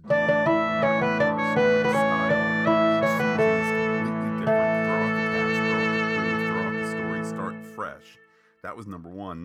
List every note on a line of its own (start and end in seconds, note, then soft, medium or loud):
0.10 4.48 A2 medium
0.10 4.48 E3 medium
0.10 0.27 D4 medium
0.10 0.48 D5 medium
0.28 0.45 D4 medium
0.46 0.84 E4 medium
0.46 0.85 E5 medium
0.83 1.01 C#4 medium
0.83 1.01 C#5 medium
1.01 1.20 B3 medium
1.01 1.19 B4 medium
1.20 1.58 D4 medium
1.20 1.28 D5 medium
1.38 1.55 C#5 medium
1.56 1.83 B3 medium
1.56 1.82 B4 medium
1.83 1.94 B3 medium
1.83 1.94 B4 medium
1.93 2.31 C#4 medium
1.93 2.30 C#5 medium
2.29 2.67 D4 medium
2.29 2.67 D5 medium
2.66 3.04 E4 medium
2.66 3.01 E5 medium
3.01 3.19 C#4 medium
3.01 3.19 C#5 medium
3.19 3.38 B3 medium
3.19 3.36 B4 medium
3.38 4.07 A3 medium
3.38 4.06 A4 medium
4.46 7.41 A2 medium
4.46 7.41 E3 medium
4.46 7.58 A3 medium
4.46 7.36 A4 medium